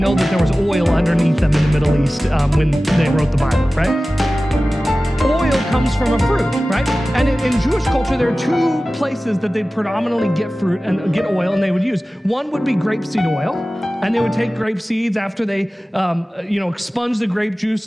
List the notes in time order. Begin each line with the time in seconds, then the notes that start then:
Already playing: C3 E3 G3 B3 C4 E4 F#4 G4 B4 C5 E5 F#5 G5
0.05 B1 C4, closed hi-hat
0.17 E5, closed hi-hat
0.21 E4, snare, clap
0.39 C2 A3, kick, closed hi-hat
0.52 F#1, muted clean electric guitar stroke, closed hi-hat
0.71 D4, closed hi-hat
0.85 G1 F#3 A3 B3 D5, kick, closed hi-hat
0.89 D4
1.06 closed hi-hat
1.19 B3, closed hi-hat
1.38 G1, kick, closed hi-hat
1.52 snare, clap, closed hi-hat
1.72 closed hi-hat
1.85 F#1 F#3 A3 B3 D4, kick, closed hi-hat
2.06 closed hi-hat
2.20 F#1, muted clean electric guitar stroke, closed hi-hat
2.39 closed hi-hat
2.52 E4, kick, closed hi-hat
2.73 G1 D4, closed hi-hat
2.85 C2 E3 A#3, snare, clap, closed hi-hat
2.89 D4
3.05 A#1 C4, closed hi-hat
3.19 F#1, muted clean electric guitar stroke, closed hi-hat
3.38 E4, closed hi-hat
3.51 F1 D#3 F3 F4 G4 C5 F5, kick, closed hi-hat
3.55 C4
3.71 closed hi-hat
3.84 C4 D#5, closed hi-hat
3.89 D#4
4.04 G1, closed hi-hat
4.18 G4 G5, snare, clap, closed hi-hat
4.38 closed hi-hat
4.51 A1 D#3 G3 A3 D4, kick, closed hi-hat
4.55 D4
4.72 closed hi-hat
4.85 F1 A4 A5, muted clean electric guitar stroke, closed hi-hat
5.05 closed hi-hat
5.19 D#4 C5 C6, kick, closed hi-hat
5.39 G1 C4, closed hi-hat
5.52 snare, clap, closed hi-hat
5.72 B1 A3, kick, closed hi-hat
5.86 G1, muted clean electric guitar stroke, closed hi-hat
6.06 D4, closed hi-hat
6.19 A#1 D3 A#3 C4 A#4 C5 A#5, kick, closed hi-hat
6.39 closed hi-hat
6.53 C4, closed hi-hat
6.72 A#1, closed hi-hat
6.86 A4 A5, snare, clap, closed hi-hat
7.06 closed hi-hat
7.18 A1 D4, kick, closed hi-hat
7.39 snare, closed hi-hat
7.52 A1, muted clean electric guitar stroke, closed hi-hat
7.71 closed hi-hat
7.85 E4 G5, kick, closed hi-hat
8.05 A#1 F4, closed hi-hat
8.19 C3 D3 E3 F#3 B3 E4 B4
8.52 F#5
8.86 A2 G3 C4 E5
9.85 D5
10.18 A2 G3 C4 C5
10.86 D#3 G3 C#4
11.13 D5
11.18 D#5
11.52 D5
12.53 D3 F#3 C4
13.18 F#5
13.53 F#3 A#3 E4
13.83 G5
14.17 B2 A3 D4 A5